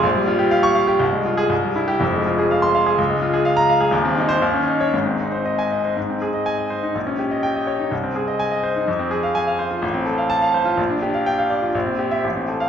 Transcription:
\new Staff \with { instrumentName = "Grand piano" } { \time 2/4 \key c \phrygian \tempo 4 = 124 << { r4 r16 des'''8 r16 | r8. aes'16 r8. g'16 | \key aes \major r4 r16 c'''8 r16 | r4 r16 bes''8 r16 |
r8. c''16 r8. des''16 | r4 r16 aes''8 r16 | r4 aes''8 r8 | r4 g''8 r8 |
r4 aes''8 r8 | r4 aes''8 r8 | \key f \major r4 a''8 r8 | r4 g''8 r8 |
r8. e''16 r8. f''16 | } \\ { bes,,16 g16 f'16 g'16 f''8 f''16 g'16 | c,16 aes16 f'8 c,16 g16 e'8 | <f,, f,>16 aes16 f'16 aes'16 f''8 f''16 aes'16 | des,16 aes16 f'16 aes'16 f''8 f''16 aes'16 |
<ees,, ees,>16 c'16 ees'8 ees,16 des'16 ees'8 | <aes,, aes,>16 c'16 ees'16 c''16 ees''8 ees''16 c''16 | aes,16 c'16 aes'16 ees''8 ees''16 c''16 ees'16 | bes,,16 des'16 g'16 ees''8 ees''16 des''16 ees'16 |
c,16 c'16 aes'16 ees''8 ees''16 c''16 ees'16 | f,16 c'16 aes'16 f''8 f''16 c''16 f'16 | a,,16 c'16 a'16 f''8 f''16 c''16 f'16 | bes,,16 d'16 g'16 f''8 f''16 d''16 f'16 |
bes,,16 c'16 g'8 a,,16 c'16 a'8 | } >> }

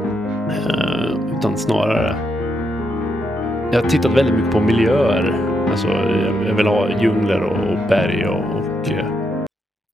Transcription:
<<
  \new Staff \with { instrumentName = "Vibraphone" } { \time 3/4 \key ees \major \tempo 4 = 96 aes'16 ees''16 ees''16 aes'16 ees''16 r16 aes'16 c''16 aes''16 aes'16 ees''16 ees''16 | ees'16 bes'16 bes'16 ees'16 bes'16 r16 ees'16 g'16 ees''16 ees'16 bes'16 bes'16 | f'16 c''16 c''16 f'16 c''16 r16 f'16 aes'16 f''16 f'16 c''16 c''16 | ees'16 bes'16 bes'16 ees'16 bes'16 r16 ees'16 g'16 ees''16 ees'16 bes'16 bes'16 |
aes'16 ees''16 ees''16 aes'16 ees''16 r16 aes'16 c''16 aes''16 aes'16 ees''16 ees''16 | }
  \new Staff \with { instrumentName = "Grand piano" } { \clef bass \time 3/4 \key ees \major \tuplet 3/2 { aes,8 c'8 ees8 c'8 bes8 c'8 ees8 c'8 ees'8 } | \tuplet 3/2 { ees,8 bes8 bes,8 bes8 aes8 bes8 bes,8 bes8 f'8 } | \tuplet 3/2 { f,8 aes8 c8 aes8 g8 aes8 c8 aes8 f'8 } | \tuplet 3/2 { g,8 bes8 g8 bes8 aes8 bes8 g8 bes8 ees'8 } |
\tuplet 3/2 { aes,8 bes8 ees8 bes8 aes8 bes8 ees8 bes8 c'8 } | }
>>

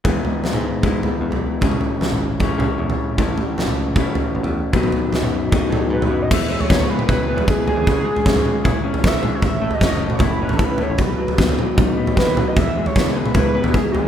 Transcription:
<<
  \new Staff \with { instrumentName = "Analog synth lead" } { \time 4/4 \key e \major \tempo 4 = 154 r1 | r1 | r1 | r2. b'8. dis''16 |
e''8. cis''8. b'8 b'8 b'8 gis'8 gis'8~ | gis'2~ gis'8 r8 e''8. cis''16 | e''8. dis''4 cis''16 b'8. a'16 b'8 cis''8 | b'4 r2 b'8. dis''16 |
e''8. cis''8. b'8 b'8 b'8 gis'8 gis'8 | }
  \new Staff \with { instrumentName = "Clean electric guitar" } { \clef bass \time 4/4 \key e \major <e gis b e'>2 <e gis b e'>2 | <cis gis cis' e'>2 <cis gis cis' e'>2 | <a, e a cis' e'>2 <a, e a cis' e'>2 | <b, dis fis b dis'>2 <b, dis fis b dis'>2 |
e8 gis8 b8 gis8 e'8 b8 e8 gis8 | cis8 gis8 cis'8 gis8 e'8 cis'8 cis8 gis8 | a,8 a8 cis'8 a8 e'8 cis'8 e8 a8 | b,8 fis8 b8 fis8 dis'8 b8 dis8 fis8 |
e8 gis8 b8 gis8 e'8 b8 e8 gis8 | }
  \new Staff \with { instrumentName = "Picked electric bass" } { \clef bass \time 4/4 \key e \major e,8 r8. gis,4.~ gis,16 e,16 b,,8 r16 | cis,8 r8. gis,,4~ gis,,16 cis16 r16 e,8 r8 | a,,8 r8. cis,4.~ cis,16 a,,16 e,8 r16 | b,,8 r8. fis,4~ fis,16 a,8 gis,8 fis,8 |
e,4 cis,4 cis,8. e,8 r8 dis,16 | cis,8 r8 fis,8 r8 cis,8 r8. b,,8 r16 | a,,4 fis,,4 fis,,8. a,,8 r8 a,,16 | b,,8 r8 dis,8 r8 b,,8 r8. dis,8 r16 |
e,4 cis,4 cis,8. e,8 r8 dis,16 | }
  \new DrumStaff \with { instrumentName = "Drums" } \drummode { \time 4/4 <bd tomfh>8 tomfh8 <sn tomfh>16 toml8. <bd tomfh>8 tomfh8 r16 tomfh8. | <bd tomfh>16 toml16 tomfh8 <sn tomfh>16 toml8. <bd tomfh>8 <tomfh toml>8 r16 <tomfh toml>8. | <bd tomfh>8 tomfh8 <sn tomfh>16 toml8. <bd tomfh>8 tomfh8 r16 tomfh8. | <bd tomfh>16 toml16 tomfh8 <sn tomfh>16 toml8. <bd tomfh>8 <tomfh toml>8 r16 <tomfh toml>8. |
<cymc bd tomfh>8. tomfh16 <bd sn>16 tomfh8 toml16 <bd tomfh toml>8. tomfh16 bd8 tomfh8 | <bd tomfh>8. tomfh16 <bd sn>16 tomfh16 toml8 <bd tomfh toml>8. tomfh16 <bd sn>8 <tomfh toml>8 | <bd tomfh>8. tomfh16 <bd sn>16 tomfh8 toml16 <bd tomfh toml>8. tomfh16 bd8 tomfh8 | <bd tomfh>8. tomfh16 <bd sn>16 tomfh16 toml8 <bd tomfh toml>8. tomfh16 <bd sn>8 <tomfh toml>8 |
<bd tomfh>8. tomfh16 <bd sn>16 tomfh8 toml16 <bd tomfh toml>8. tomfh16 bd8 tomfh8 | }
>>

